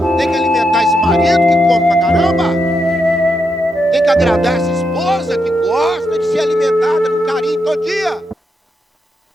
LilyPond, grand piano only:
\new Staff \with { instrumentName = "Grand piano" } { \time 4/4 \key f \major \tempo 4 = 58 <f, f e' g' c''>4 <f, f e' g' c''>4 <f, f e' g' c''>2 | <f, f d' f' bes'>1 | }